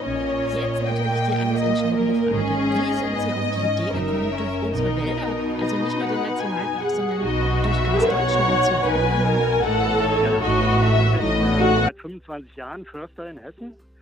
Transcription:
X:1
M:3/4
L:1/16
Q:1/4=76
K:B
V:1 name="Violin section"
d12 | d8 e4 | d4 d2 f2 g2 f2 | d2 e2 f4 g4 |
f2 c2 d2 e2 d2 f2 |]
V:2 name="Viola section"
C4 A,8 | C4 B,2 C2 D2 C2 | D8- D2 G2 | F4 c4 B2 A2 |
=A4 F4 z2 F2 |]
V:3 name="Violin section"
c4 =g4 d2 A2 | G4 d4 A4 | A4 B6 z2 | D [B,F] D [B,F] D [B,F] D [B,F] D [B,F] D [B,F] |
[=A,D] [B,F] [A,D] [B,F] [A,D] [B,F] [A,D] [B,F] [A,D] [B,F] [A,D] [B,F] |]
V:4 name="Cello section" clef=bass
A,,12 | G,,8 F,,4 | B,,8- B,,3 z | B,,4 B,,4 B,,4 |
=A,,4 A,,4 A,,4 |]
V:5 name="Double bass section" clef=bass
A,,,4 z8 | G,,,4 z4 F,,,4 | B,,,4 z8 | B,,,4 B,,,4 B,,,4 |
=A,,,4 A,,,4 A,,,4 |]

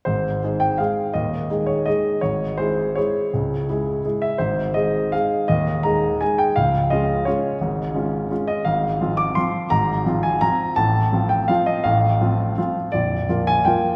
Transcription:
X:1
M:3/4
L:1/8
Q:1/4=168
K:Ab
V:1 name="Grand piano"
c3 g f2 | e3 d e2 | d2 c2 d2- | d4- d _f |
c2 e2 f2 | e2 b2 a g | f2 e2 d2- | d4 z e |
[K:Fdor] f3 d' c'2 | b3 a b2 | =a3 g f e | f4- f z |
d3 a g2 |]
V:2 name="Grand piano"
[A,,,A,,]2 [A,EA]2 [A,EA]2 | [E,,,E,,]2 [A,EA]2 [A,EA]2 | [A,,,A,,]2 [A,_FA]2 [A,FA]2 | [D,,D,]2 [A,_FA]2 [A,FA]2 |
[A,,,A,,]2 [A,EA]2 [A,EA]2 | [E,,,E,,]2 [A,EA]2 [A,EA]2 | [D,,,D,,]2 [A,DF]2 [A,DF]2 | [A,,,A,,]2 [A,DF]2 [A,DF]2 |
[K:Fdor] [A,,,A,,]2 [F,CF]2 [F,CF]2 | [A,,,A,,]2 [F,CF]2 [F,CF]2 | [=A,,,=A,,]2 [F,CF]2 [F,CF]2 | [=A,,,=A,,]2 [F,CF]2 [F,CF]2 |
[B,,,,B,,,]2 [F,B,F]2 [F,B,F]2 |]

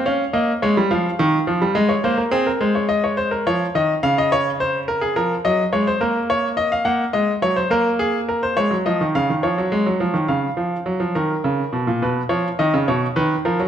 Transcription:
X:1
M:12/8
L:1/16
Q:3/8=70
K:Db
V:1 name="Grand piano"
f2 e2 d2 f6 e d c B A B c d e d c B | d2 e2 f e d2 c2 B A B2 e2 d c B2 d2 e f | g2 e2 d c B2 A2 B c d2 e2 f2 d6 | [K:A#phr] e6 A6 B2 c2 d2 c2 B2 A2 |]
V:2 name="Grand piano" clef=bass
D2 B,2 A, =G, F,2 E,2 F, G, A,2 B,2 C2 A,6 | F,2 E,2 D,8 F,2 G,2 A,2 B,6 | B,2 A,2 G,2 B,6 A, G, F, E, D, E, F, G, A, G, F, E, | [K:A#phr] C,2 E,2 F, E, D,2 C,2 B,, A,, B,,2 E,2 D, C, B,,2 D,2 E, F, |]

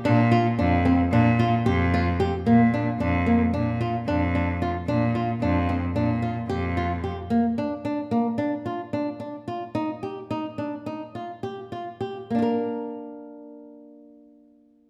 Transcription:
X:1
M:9/8
L:1/8
Q:3/8=74
K:Bb
V:1 name="Nylon-string guitar"
D F D C D F G F G | B, D D B, D F D D F | D F D C D F G F G | B, D D B, D F D D F |
E G E D E F G F G | [B,DFB]8- [B,DFB] |]
V:2 name="Cello" clef=bass
B,,2 F,,2 B,,2 F,,3 | B,,2 F,,2 B,,2 F,,3 | B,,2 F,,2 B,,2 F,,3 | z8 z |
z8 z | z8 z |]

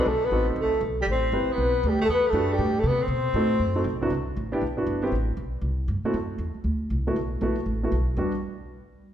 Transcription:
X:1
M:4/4
L:1/8
Q:"Swing" 1/4=237
K:Em
V:1 name="Flugelhorn"
A B2 z A2 z G | c3 B3 G A | B A2 G2 A B c- | c6- c z |
z8 | z8 | z8 | z8 |
z8 |]
V:2 name="Grand piano"
z2 [C^DFA]3 z3 | z2 [CEGB]3 z3 | z2 [DFGB]2 z4 | z2 [C^DFA] z2 [CDFA] z [C,B,=DEF] |
z3 [B,DEG] z [B,DEF]2 [B,CEG] | z6 z [A,CEF] | z6 z [A,B,EF] | z2 [A,B,EF] z2 [A,B,EF] z2 |
[G,B,DF] z6 z |]
V:3 name="Tenor saxophone"
A, B,2 z A,2 z G, | C3 B,3 G, A, | B, A,2 G,2 A, B, C- | C6- C z |
z8 | z8 | z8 | z8 |
z8 |]
V:4 name="Upright bass" clef=bass
B,,,2 A,,,2 C,,2 B,,,2 | A,,,2 G,,, z B,,,2 D,,2 | E,,2 F,,2 A,,2 C,2 | B,,2 A,,2 F,,2 B,,,2 |
C,,2 A,,,2 B,,,2 G,,,2 | A,,,2 B,,,2 C,,2 G,, z | F,,2 E,, z D,,2 C,,2 | B,,,2 ^A,,,2 =A,,,2 B,,,2 |
E,, z6 z |]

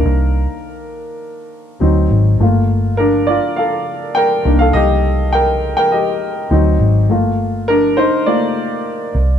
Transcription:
X:1
M:4/4
L:1/16
Q:1/4=102
K:Gm
V:1 name="Grand piano"
B8- B2 z6 | z4 [DB]2 [Fd]2 [Af]4 [Bg]3 [Af] | [Ge]4 [Bg]3 [Bg] [Ge]6 z2 | z4 [DB]2 [Ec]2 d8 |]
V:2 name="Grand piano"
[E,B,D]4 z8 [^F,CE]4 | [A,B,F]12- [A,B,F]2 [E,B,D]2 | z12 [^F,CE]2 z2 | [A,B,F]8 [A,B,F]2 z6 |]
V:3 name="Fingered electric bass" clef=bass
C,,3 z8 z D,,2 _A,,,2 | G,,,6- G,,, z6 z C,,2 | C,,6- C,, z4 z D,,2 _A,,,2 | G,,,6- G,,, z6 z C,,2 |]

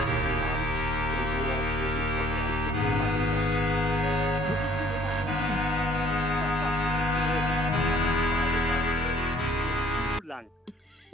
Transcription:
X:1
M:3/4
L:1/16
Q:1/4=72
K:G#m
V:1 name="Pipe organ"
A8- A2 z2 | B6 c6 | B4 G4 B4 | G6 A F G4 |]
V:2 name="Pipe organ" clef=bass
[D,,,D,,A,D=G]12 | [G,,,G,,B,DG]8 [=G,,,=G,,A,D]4 | [G,,,G,,G,B,D]12 | [E,,,E,,G,B,E]8 [C,,,C,,G,CE]4 |]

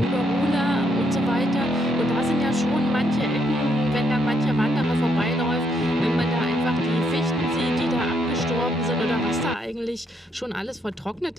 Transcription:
X:1
M:4/4
L:1/8
Q:1/4=150
K:Emix
V:1 name="Distorted electric guitar"
[F,A,CF]8 | [E,G,B,E]8 | [D,A,DF]8 | [E,B,EG]2 [E,B,EG]3 [B,EG] [E,B,EG] [B,EG] |
[E,B,EG]2 [E,B,EG]3 [B,EG] [E,B,EG] [B,EG] | [E,B,EG]2 [E,B,EG]3 [B,EG] [E,B,EG] [B,EG] |]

